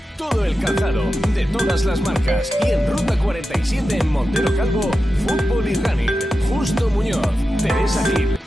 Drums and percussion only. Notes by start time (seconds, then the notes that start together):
0.31 kick, closed hi-hat
0.67 closed hi-hat
0.77 kick, closed hi-hat
1.13 closed hi-hat
1.24 kick, closed hi-hat
1.59 closed hi-hat
1.70 kick, closed hi-hat
2.05 closed hi-hat
2.16 kick, closed hi-hat
2.52 closed hi-hat
2.62 kick, closed hi-hat
2.98 closed hi-hat
3.08 kick, closed hi-hat
3.44 closed hi-hat
3.54 kick, closed hi-hat
3.90 closed hi-hat
4.00 kick, closed hi-hat
4.36 closed hi-hat
4.47 kick, closed hi-hat
4.82 closed hi-hat
4.93 kick, closed hi-hat
5.28 closed hi-hat
5.39 kick, closed hi-hat
5.75 closed hi-hat
5.85 kick, closed hi-hat
6.21 closed hi-hat
6.31 kick, closed hi-hat
6.67 closed hi-hat
6.77 kick, closed hi-hat
7.13 closed hi-hat
7.24 kick, closed hi-hat
7.59 closed hi-hat
7.70 kick, closed hi-hat
7.93 open hi-hat
8.05 closed hi-hat
8.16 kick, closed hi-hat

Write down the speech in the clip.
Todo el calzado, de todas las marcas. Y en Ruta 47 en Montero Calvo, fútbol y running. Justo Muñoz, Teresa Gil,